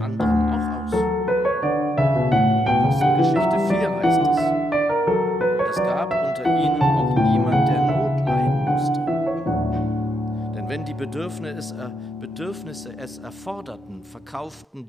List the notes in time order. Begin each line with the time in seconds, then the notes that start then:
0.20 D2
0.92 F#3 F#4 A4
1.28 B4
1.45 C#5
1.63 D3 D5
1.98 C#3 E5
2.16 B2
2.32 A2 F#5
2.66 B2 G5
2.84 C#3
3.01 D3 G4 F#5
3.19 E3
3.36 F#3 E5
3.53 G3
3.70 F#3 D5
4.03 E3 F#5
4.20 D3
4.37 E5
4.72 D5
4.89 A#4
5.07 F#3 F#4 A4
5.41 B4
5.59 C#5
5.76 F#3 D5
6.11 E5
6.45 E3 F#5
6.63 D3
6.81 C#3 A5
6.98 B2
7.16 A2 E4 G5
7.35 B2
7.52 C#3 F#5
7.70 D3
7.89 C#3 E5
8.27 B2 G5
8.46 C#3
8.67 D3 F#5
9.07 E3 E5
9.26 C#5
9.46 D2 A2 F#3 A3 D4 F#4 F#5